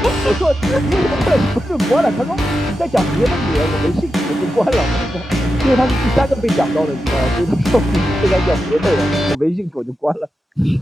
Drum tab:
CC |x---------------|----------------|x---------------|----------------|
HH |----o---o---o---|o---o---o---o---|----o---o---o---|o---o-----------|
SD |----o-------oo--|----o-------o---|----o-------oo--|----o---o-o-oooo|
BD |o-----o-o-------|o-----o-o-------|o-----o-o-------|o-----o---------|